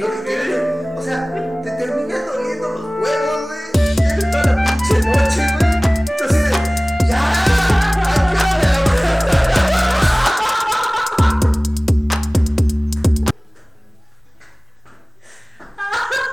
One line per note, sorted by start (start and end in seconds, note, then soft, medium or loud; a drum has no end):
0.02 1.86 E3 medium
0.02 3.71 B3 medium
0.02 1.86 C4 medium
0.02 0.20 A4 medium
0.02 3.71 A4 medium
0.25 0.43 C5 medium
0.49 0.82 D5 medium
0.84 1.01 E5 medium
1.07 1.25 G5 medium
1.30 1.63 F5 medium
1.65 1.83 E5 medium
1.88 3.73 E3 medium
1.88 3.73 A3 medium
1.88 2.06 D5 loud
2.12 2.29 C5 medium
2.35 2.52 B4 medium
2.58 2.76 B4 medium
2.81 3.44 A4 loud
3.74 3.97 D2 loud
3.74 3.92 D5 medium
3.74 kick loud
3.74 closed hi-hat medium
3.74 crash loud
3.86 closed hi-hat medium
3.98 4.42 D2 loud
3.98 4.15 E5 medium
3.98 kick loud
3.98 closed hi-hat medium
4.10 closed hi-hat medium
4.21 4.54 F5 medium
4.21 closed hi-hat medium
4.33 closed hi-hat medium
4.44 4.89 D2 loud
4.44 kick medium
4.44 closed hi-hat medium
4.56 4.73 G5 medium
4.67 clap loud
4.67 closed hi-hat medium
4.79 4.97 B5 medium
4.79 closed hi-hat medium
4.91 5.13 D2 loud
4.91 kick loud
4.91 closed hi-hat medium
5.02 5.35 A5 medium
5.02 closed hi-hat medium
5.14 5.59 D2 loud
5.14 kick medium
5.14 closed hi-hat medium
5.25 closed hi-hat soft
5.37 5.55 G5 medium
5.48 closed hi-hat medium
5.60 5.83 D2 loud
5.60 5.78 F5 loud
5.60 kick loud
5.60 closed hi-hat medium
5.72 closed hi-hat medium
5.84 6.06 D2 loud
5.84 6.01 E5 medium
5.84 kick loud
5.84 clap medium
5.84 closed hi-hat medium
5.96 closed hi-hat medium
6.07 6.25 D5 medium
6.07 closed hi-hat medium
6.19 closed hi-hat medium
6.30 6.97 D2 loud
6.30 6.48 D5 medium
6.30 kick medium
6.30 open hi-hat medium
6.54 7.43 F5 medium
6.54 clap loud
6.54 closed hi-hat medium
6.65 closed hi-hat medium
6.77 closed hi-hat medium
6.88 closed hi-hat medium
7.00 7.45 D2 loud
7.00 kick medium
7.00 closed hi-hat medium
7.11 closed hi-hat soft
7.35 closed hi-hat medium
7.46 7.69 A1 loud
7.46 kick loud
7.46 closed hi-hat medium
7.58 closed hi-hat medium
7.70 8.14 A1 loud
7.70 kick loud
7.70 closed hi-hat medium
7.82 closed hi-hat medium
7.93 closed hi-hat medium
8.05 closed hi-hat medium
8.16 8.61 A1 loud
8.16 kick medium
8.16 closed hi-hat medium
8.39 clap loud
8.39 closed hi-hat medium
8.51 closed hi-hat medium
8.63 8.85 A1 loud
8.63 kick medium
8.63 closed hi-hat medium
8.74 closed hi-hat medium
8.86 9.31 A1 loud
8.86 kick medium
8.86 closed hi-hat medium
8.97 closed hi-hat medium
9.21 closed hi-hat medium
9.32 9.55 E1 loud
9.32 kick loud
9.32 closed hi-hat medium
9.44 closed hi-hat medium
9.56 10.00 B1 loud
9.56 kick loud
9.56 clap medium
9.56 closed hi-hat medium
9.68 closed hi-hat medium
9.79 closed hi-hat medium
9.91 closed hi-hat medium
10.02 10.25 E1 loud
10.02 kick medium
10.02 open hi-hat medium
10.26 clap loud
10.26 closed hi-hat medium
10.37 closed hi-hat medium
10.49 closed hi-hat medium
10.60 closed hi-hat medium
10.72 closed hi-hat medium
10.84 closed hi-hat soft
11.07 closed hi-hat medium
11.18 11.41 D2 loud
11.18 kick loud
11.18 closed hi-hat medium
11.30 closed hi-hat medium
11.42 11.87 D2 loud
11.42 kick loud
11.42 closed hi-hat medium
11.54 closed hi-hat medium
11.65 closed hi-hat medium
11.77 closed hi-hat medium
11.88 12.33 D2 loud
11.88 kick medium
11.88 closed hi-hat medium
12.12 clap loud
12.12 closed hi-hat medium
12.23 closed hi-hat medium
12.35 12.57 D2 loud
12.35 kick loud
12.35 closed hi-hat medium
12.46 closed hi-hat medium
12.58 13.03 D2 loud
12.58 kick medium
12.58 closed hi-hat medium
12.70 closed hi-hat soft
12.93 closed hi-hat medium
13.05 13.27 D2 loud
13.05 kick loud
13.05 closed hi-hat medium
13.16 closed hi-hat medium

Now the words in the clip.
lo que quieres, güey. O sea, te terminan doliendo los huevos, güey. Tienes toda la pinche noche, güey. Y tú así de. ¡Ya! ¿A qué hora me la